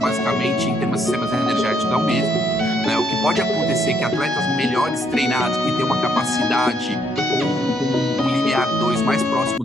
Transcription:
Already playing: felt piano E3 F#3 A3 C#4, string section A3 E4 C#5
0.05 string section G#3, felt piano A3, violin C#5, synth arpeggio sound F#5
0.19 synth arpeggio sound F#5
0.31 felt piano F#3, synth arpeggio sound G#4
0.44 synth arpeggio sound F#4
0.56 felt piano E3
0.70 synth arpeggio sound F#5
0.82 felt piano F#3, synth arpeggio sound F#5
0.95 synth arpeggio sound G#4
1.07 felt piano A3, synth arpeggio sound F#4, violin D#5
1.33 felt piano C#4, synth arpeggio sound F#5
1.46 synth arpeggio sound F#5
1.58 felt piano A3, synth arpeggio sound G#4
1.71 synth arpeggio sound F#4
1.83 felt piano F#3
1.97 synth arpeggio sound F#5
2.09 felt piano E3, violin E5, synth arpeggio sound F#5
2.23 synth arpeggio sound G#4
2.34 felt piano F#3, synth arpeggio sound F#4
2.59 felt piano A3, violin F#5, synth arpeggio sound F#5
2.73 synth arpeggio sound F#5
2.84 felt piano C#4, synth arpeggio sound G#4, violin A5
2.99 synth arpeggio sound F#4
3.10 felt piano A3
3.24 synth arpeggio sound F#5
3.35 felt piano F#3, synth arpeggio sound A4, violin E5
3.49 synth arpeggio sound G#4
3.61 felt piano E3, synth arpeggio sound B4
3.74 synth arpeggio sound F#4
3.87 felt piano F#3, synth arpeggio sound F#4
4.00 synth arpeggio sound C#5
4.12 felt piano D#3, string section B3 D#4 F#4 D#5, synth arpeggio sound F#4, violin G#5
4.38 felt piano F#3, synth arpeggio sound F#5
4.50 synth arpeggio sound F#5
4.63 felt piano B3, synth arpeggio sound G#4
4.76 synth arpeggio sound F#4
4.88 felt piano D#4
5.02 synth arpeggio sound F#5
5.14 felt piano B3, violin F#5, synth arpeggio sound F#5
5.27 synth arpeggio sound G#4
5.39 felt piano F#3, synth arpeggio sound F#4, violin D#5
5.64 felt piano D#3, synth arpeggio sound F#5
5.78 synth arpeggio sound F#5
5.90 felt piano F#3, synth arpeggio sound G#4
6.03 synth arpeggio sound F#4
6.16 felt piano B3, violin G#5
6.29 synth arpeggio sound F#5
6.41 felt piano D#4, synth arpeggio sound F#5
6.54 synth arpeggio sound G#4
6.66 felt piano B3, synth arpeggio sound F#4
6.92 felt piano F#3, synth arpeggio sound F#5
7.05 synth arpeggio sound F#5
7.17 felt piano D#3, synth arpeggio sound G#4, violin F#5
7.30 synth arpeggio sound F#4
7.42 felt piano F#3, violin B4
7.55 synth arpeggio sound F#5
7.68 felt piano B3, synth arpeggio sound F#5
7.81 synth arpeggio sound G#4
7.94 felt piano D#4, synth arpeggio sound F#4
8.18 string section A3 C#4 E4 C#5, felt piano C#4, violin D#5, synth arpeggio sound F#5
8.32 synth arpeggio sound F#5
8.45 felt piano A3, synth arpeggio sound G#4
8.57 synth arpeggio sound F#4
8.70 felt piano E3
8.83 synth arpeggio sound F#5
8.95 felt piano A3, violin C#5, synth arpeggio sound F#5
9.08 synth arpeggio sound G#4
9.21 felt piano C#4, synth arpeggio sound F#4
9.46 felt piano E4, synth arpeggio sound F#5

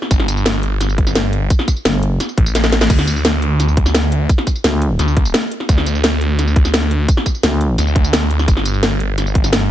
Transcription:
0.02 snare
0.11 detuned saw bass G1, kick, closed hi-hat, tambourine
0.20 snare
0.28 closed hi-hat, tambourine
0.37 tambourine
0.46 snare, closed hi-hat, tambourine
0.63 closed hi-hat
0.81 snare, closed hi-hat, tambourine
0.89 tambourine
0.98 kick, closed hi-hat
1.07 snare, tambourine
1.15 snare, closed hi-hat, tambourine
1.33 closed hi-hat
1.50 kick, closed hi-hat, tambourine
1.59 snare
1.68 kick, closed hi-hat, tambourine
1.76 tambourine
1.85 fm bass G1, snare, closed hi-hat, tambourine
2.03 closed hi-hat
2.20 snare, closed hi-hat, tambourine
2.29 tambourine
2.38 detuned saw bass A1, kick, closed hi-hat
2.46 tambourine
2.55 snare, closed hi-hat, tambourine
2.64 snare
2.72 snare, closed hi-hat
2.81 snare, tambourine
2.90 detuned saw bass D2, kick, closed hi-hat, crash, tambourine
2.99 snare
3.07 closed hi-hat, tambourine
3.16 tambourine
3.25 snare, closed hi-hat, tambourine
3.42 closed hi-hat
3.60 snare, closed hi-hat, tambourine
3.68 tambourine
3.77 kick, closed hi-hat
3.86 snare, tambourine
3.95 snare, closed hi-hat, tambourine
4.12 closed hi-hat
4.29 kick, closed hi-hat, tambourine
4.38 snare
4.47 kick, closed hi-hat, tambourine
4.56 tambourine
4.64 fm bass D2, snare, closed hi-hat, tambourine
4.82 closed hi-hat
4.99 detuned saw bass D2, snare, closed hi-hat, tambourine
5.08 tambourine
5.17 kick, closed hi-hat
5.25 tambourine
5.34 snare, closed hi-hat, tambourine
5.51 closed hi-hat
5.60 snare
5.69 detuned saw bass D2, kick, closed hi-hat, tambourine
5.78 snare
5.86 closed hi-hat, tambourine
5.95 tambourine
6.04 snare, closed hi-hat, tambourine
6.21 closed hi-hat
6.39 snare, closed hi-hat, tambourine
6.47 tambourine
6.56 kick, closed hi-hat
6.65 snare, tambourine
6.74 snare, closed hi-hat, tambourine
6.91 closed hi-hat
7.08 kick, closed hi-hat, tambourine
7.17 snare
7.26 kick, closed hi-hat, tambourine
7.35 tambourine
7.43 fm bass D2, snare, closed hi-hat, tambourine
7.61 closed hi-hat
7.78 detuned saw bass D2, snare, closed hi-hat, tambourine
7.87 tambourine
7.96 kick, closed hi-hat
8.04 tambourine
8.13 snare, closed hi-hat, tambourine
8.31 closed hi-hat
8.39 snare, tambourine
8.48 detuned saw bass G1, kick, closed hi-hat, tambourine
8.57 snare
8.65 closed hi-hat, tambourine
8.74 tambourine
8.83 snare, closed hi-hat, tambourine
9.00 closed hi-hat
9.18 snare, closed hi-hat, tambourine
9.26 tambourine
9.35 kick, closed hi-hat
9.44 snare, tambourine
9.53 snare, closed hi-hat, tambourine

